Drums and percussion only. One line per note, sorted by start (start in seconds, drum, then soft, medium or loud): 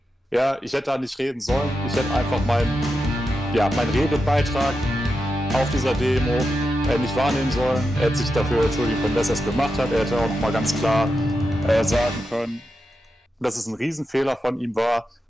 1.49 kick loud
1.49 crash medium
1.93 snare loud
1.93 crash medium
2.16 kick loud
2.37 kick medium
2.37 crash medium
2.60 kick loud
2.82 snare loud
2.82 crash medium
3.05 kick loud
3.27 kick medium
3.27 crash medium
3.71 snare loud
3.71 crash medium
3.94 kick medium
4.16 kick medium
4.16 crash medium
4.38 kick loud
4.60 snare loud
4.60 crash medium
4.83 kick loud
5.05 kick loud
5.05 crash medium
5.50 snare loud
5.50 crash medium
5.73 kick medium
5.95 kick medium
5.95 crash medium
6.17 kick loud
6.39 snare loud
6.39 crash medium
6.84 kick loud
6.84 crash medium
7.29 snare loud
7.29 crash medium
7.51 kick loud
7.75 snare medium
7.96 high tom medium
8.07 high tom medium
8.18 mid tom medium
8.40 floor tom loud
8.51 floor tom medium
8.63 kick medium
8.63 crash medium
8.85 kick medium
8.85 crash soft
8.97 crash soft
9.07 kick medium
9.07 crash soft
9.19 crash soft
9.30 kick medium
9.30 crash soft
9.41 crash soft
9.52 kick medium
9.52 crash soft
9.63 crash soft
9.74 kick medium
9.74 crash soft
9.86 crash soft
9.96 kick medium
9.96 crash medium
10.08 crash soft
10.19 kick medium
10.19 crash medium
10.30 crash medium
10.41 kick medium
10.41 crash soft
10.53 crash soft
10.63 snare medium
10.75 snare medium
10.86 high tom medium
10.96 high tom medium
11.07 high tom medium
11.18 mid tom loud
11.30 mid tom loud
11.40 mid tom medium
11.52 mid tom loud
11.63 mid tom loud
11.74 floor tom loud
11.85 floor tom medium
11.92 kick loud
11.92 snare medium
11.92 crash loud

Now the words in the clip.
ja, ich hätte da nicht reden sollen, ich hätte einfach meinen ja, mein Redebeitrag auf dieser Demo äh, nicht wahrnehmen sollen. Er hätte sich dafür entschuldigen können, dass er es gemacht hat. Er hätte auch nochmal ganz klar äh, sagen können, dass es ein Riesenfehler von ihm war,